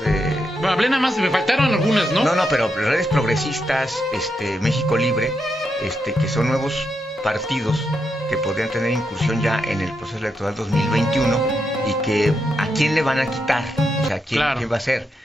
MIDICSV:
0, 0, Header, 1, 4, 480
1, 0, Start_track
1, 0, Tempo, 508475
1, 59, Time_signature, 3, 2, 24, 8
1, 13297, End_track
2, 0, Start_track
2, 0, Title_t, "Violin"
2, 0, Program_c, 0, 40
2, 48, Note_on_c, 0, 66, 79
2, 288, Note_on_c, 0, 65, 71
2, 303, Note_off_c, 0, 66, 0
2, 530, Note_on_c, 0, 69, 74
2, 544, Note_off_c, 0, 65, 0
2, 774, Note_on_c, 0, 70, 75
2, 788, Note_off_c, 0, 69, 0
2, 1015, Note_on_c, 0, 69, 80
2, 1029, Note_off_c, 0, 70, 0
2, 1377, Note_off_c, 0, 69, 0
2, 1487, Note_on_c, 0, 72, 80
2, 1734, Note_on_c, 0, 75, 89
2, 1748, Note_off_c, 0, 72, 0
2, 1988, Note_on_c, 0, 73, 91
2, 2002, Note_off_c, 0, 75, 0
2, 2211, Note_off_c, 0, 73, 0
2, 2216, Note_on_c, 0, 75, 80
2, 2441, Note_off_c, 0, 75, 0
2, 2466, Note_on_c, 0, 73, 85
2, 2697, Note_on_c, 0, 72, 76
2, 2711, Note_off_c, 0, 73, 0
2, 2932, Note_on_c, 0, 69, 81
2, 2946, Note_off_c, 0, 72, 0
2, 3187, Note_on_c, 0, 66, 71
2, 3201, Note_off_c, 0, 69, 0
2, 3419, Note_on_c, 0, 70, 76
2, 3433, Note_off_c, 0, 66, 0
2, 3659, Note_off_c, 0, 70, 0
2, 3664, Note_on_c, 0, 72, 83
2, 3912, Note_on_c, 0, 70, 72
2, 3926, Note_off_c, 0, 72, 0
2, 4266, Note_off_c, 0, 70, 0
2, 4379, Note_on_c, 0, 72, 84
2, 5099, Note_on_c, 0, 75, 83
2, 5114, Note_off_c, 0, 72, 0
2, 5326, Note_on_c, 0, 73, 84
2, 5340, Note_off_c, 0, 75, 0
2, 5569, Note_on_c, 0, 72, 73
2, 5583, Note_off_c, 0, 73, 0
2, 5805, Note_off_c, 0, 72, 0
2, 5811, Note_on_c, 0, 73, 84
2, 6774, Note_on_c, 0, 72, 76
2, 6788, Note_off_c, 0, 73, 0
2, 7000, Note_off_c, 0, 72, 0
2, 7006, Note_on_c, 0, 70, 66
2, 7235, Note_off_c, 0, 70, 0
2, 7240, Note_on_c, 0, 70, 80
2, 7488, Note_on_c, 0, 73, 72
2, 7502, Note_off_c, 0, 70, 0
2, 7737, Note_on_c, 0, 72, 81
2, 7751, Note_off_c, 0, 73, 0
2, 7970, Note_on_c, 0, 73, 77
2, 7984, Note_off_c, 0, 72, 0
2, 8211, Note_on_c, 0, 72, 70
2, 8225, Note_off_c, 0, 73, 0
2, 8451, Note_on_c, 0, 70, 69
2, 8465, Note_off_c, 0, 72, 0
2, 8687, Note_on_c, 0, 65, 73
2, 8702, Note_off_c, 0, 70, 0
2, 9652, Note_off_c, 0, 65, 0
2, 10132, Note_on_c, 0, 70, 90
2, 10358, Note_on_c, 0, 73, 91
2, 10372, Note_off_c, 0, 70, 0
2, 10615, Note_on_c, 0, 72, 90
2, 10629, Note_off_c, 0, 73, 0
2, 10843, Note_on_c, 0, 73, 85
2, 10858, Note_off_c, 0, 72, 0
2, 11092, Note_on_c, 0, 72, 86
2, 11106, Note_off_c, 0, 73, 0
2, 11334, Note_off_c, 0, 72, 0
2, 11416, Note_on_c, 0, 69, 71
2, 11564, Note_on_c, 0, 70, 78
2, 11578, Note_off_c, 0, 69, 0
2, 11894, Note_on_c, 0, 69, 68
2, 11908, Note_off_c, 0, 70, 0
2, 12056, Note_on_c, 0, 70, 77
2, 12070, Note_off_c, 0, 69, 0
2, 12775, Note_off_c, 0, 70, 0
2, 13006, Note_on_c, 0, 73, 97
2, 13249, Note_on_c, 0, 72, 85
2, 13263, Note_off_c, 0, 73, 0
2, 13297, Note_off_c, 0, 72, 0
2, 13297, End_track
3, 0, Start_track
3, 0, Title_t, "Oud"
3, 0, Program_c, 1, 24
3, 10131, Note_on_c, 1, 58, 71
3, 10371, Note_on_c, 1, 61, 67
3, 10382, Note_off_c, 1, 58, 0
3, 10606, Note_off_c, 1, 61, 0
3, 10610, Note_on_c, 1, 60, 77
3, 10845, Note_off_c, 1, 60, 0
3, 10849, Note_on_c, 1, 61, 72
3, 11085, Note_off_c, 1, 61, 0
3, 11089, Note_on_c, 1, 60, 67
3, 11408, Note_on_c, 1, 57, 57
3, 11422, Note_off_c, 1, 60, 0
3, 11570, Note_off_c, 1, 57, 0
3, 11574, Note_on_c, 1, 58, 74
3, 11897, Note_off_c, 1, 58, 0
3, 11900, Note_on_c, 1, 57, 62
3, 12056, Note_off_c, 1, 57, 0
3, 12060, Note_on_c, 1, 58, 66
3, 12529, Note_on_c, 1, 60, 61
3, 12552, Note_off_c, 1, 58, 0
3, 12755, Note_off_c, 1, 60, 0
3, 13007, Note_on_c, 1, 61, 85
3, 13234, Note_off_c, 1, 61, 0
3, 13250, Note_on_c, 1, 60, 73
3, 13297, Note_off_c, 1, 60, 0
3, 13297, End_track
4, 0, Start_track
4, 0, Title_t, "Darbuka"
4, 58, Note_on_c, 9, 64, 68
4, 152, Note_off_c, 9, 64, 0
4, 300, Note_on_c, 9, 63, 59
4, 395, Note_off_c, 9, 63, 0
4, 1019, Note_on_c, 9, 63, 62
4, 1113, Note_off_c, 9, 63, 0
4, 1260, Note_on_c, 9, 63, 67
4, 1354, Note_off_c, 9, 63, 0
4, 1500, Note_on_c, 9, 64, 72
4, 1595, Note_off_c, 9, 64, 0
4, 1741, Note_on_c, 9, 63, 69
4, 1835, Note_off_c, 9, 63, 0
4, 2459, Note_on_c, 9, 63, 67
4, 2554, Note_off_c, 9, 63, 0
4, 2702, Note_on_c, 9, 63, 65
4, 2796, Note_off_c, 9, 63, 0
4, 2938, Note_on_c, 9, 64, 73
4, 3033, Note_off_c, 9, 64, 0
4, 3184, Note_on_c, 9, 63, 66
4, 3279, Note_off_c, 9, 63, 0
4, 3905, Note_on_c, 9, 63, 57
4, 3999, Note_off_c, 9, 63, 0
4, 4145, Note_on_c, 9, 63, 62
4, 4239, Note_off_c, 9, 63, 0
4, 4382, Note_on_c, 9, 64, 72
4, 4477, Note_off_c, 9, 64, 0
4, 4623, Note_on_c, 9, 63, 61
4, 4717, Note_off_c, 9, 63, 0
4, 5337, Note_on_c, 9, 63, 61
4, 5432, Note_off_c, 9, 63, 0
4, 5576, Note_on_c, 9, 63, 65
4, 5670, Note_off_c, 9, 63, 0
4, 5819, Note_on_c, 9, 64, 81
4, 5913, Note_off_c, 9, 64, 0
4, 6055, Note_on_c, 9, 63, 66
4, 6149, Note_off_c, 9, 63, 0
4, 6780, Note_on_c, 9, 63, 56
4, 6874, Note_off_c, 9, 63, 0
4, 7022, Note_on_c, 9, 63, 60
4, 7117, Note_off_c, 9, 63, 0
4, 7256, Note_on_c, 9, 64, 74
4, 7350, Note_off_c, 9, 64, 0
4, 7495, Note_on_c, 9, 63, 67
4, 7589, Note_off_c, 9, 63, 0
4, 8214, Note_on_c, 9, 63, 63
4, 8308, Note_off_c, 9, 63, 0
4, 8453, Note_on_c, 9, 63, 67
4, 8547, Note_off_c, 9, 63, 0
4, 8691, Note_on_c, 9, 64, 73
4, 8786, Note_off_c, 9, 64, 0
4, 8931, Note_on_c, 9, 63, 66
4, 9025, Note_off_c, 9, 63, 0
4, 9652, Note_on_c, 9, 63, 48
4, 9746, Note_off_c, 9, 63, 0
4, 9774, Note_on_c, 9, 62, 57
4, 9868, Note_off_c, 9, 62, 0
4, 9890, Note_on_c, 9, 63, 63
4, 9984, Note_off_c, 9, 63, 0
4, 10012, Note_on_c, 9, 62, 67
4, 10107, Note_off_c, 9, 62, 0
4, 10129, Note_on_c, 9, 64, 80
4, 10223, Note_off_c, 9, 64, 0
4, 10368, Note_on_c, 9, 63, 65
4, 10463, Note_off_c, 9, 63, 0
4, 11087, Note_on_c, 9, 63, 61
4, 11181, Note_off_c, 9, 63, 0
4, 11329, Note_on_c, 9, 63, 66
4, 11424, Note_off_c, 9, 63, 0
4, 11571, Note_on_c, 9, 64, 80
4, 11666, Note_off_c, 9, 64, 0
4, 11812, Note_on_c, 9, 63, 65
4, 11906, Note_off_c, 9, 63, 0
4, 12533, Note_on_c, 9, 63, 68
4, 12628, Note_off_c, 9, 63, 0
4, 12770, Note_on_c, 9, 63, 70
4, 12865, Note_off_c, 9, 63, 0
4, 13010, Note_on_c, 9, 64, 81
4, 13105, Note_off_c, 9, 64, 0
4, 13255, Note_on_c, 9, 63, 68
4, 13297, Note_off_c, 9, 63, 0
4, 13297, End_track
0, 0, End_of_file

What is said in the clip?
Eh... Bueno, hablé nada más, me faltaron algunas, ¿no? No, no, pero redes progresistas, este, México Libre, este, que son nuevos partidos que podrían tener incursión ya en el proceso electoral 2021 y que a quién le van a quitar, o sea, quién, quién va a ser